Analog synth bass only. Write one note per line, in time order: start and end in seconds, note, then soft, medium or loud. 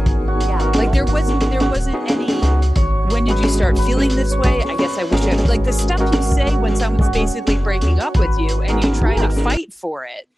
0.00 1.04 G#1 medium
1.07 1.72 G#1 medium
1.75 1.92 D#1 loud
2.42 2.72 C#2 medium
2.76 3.74 G#1 medium
3.77 4.41 G#1 medium
4.44 4.61 G#1 medium
5.12 6.44 G#1 medium
6.47 7.11 G#1 medium
7.13 7.31 D#1 loud
7.47 7.83 F#1 loud
7.81 7.98 D#2 medium
8.15 9.13 G#1 medium
9.16 9.57 G#1 medium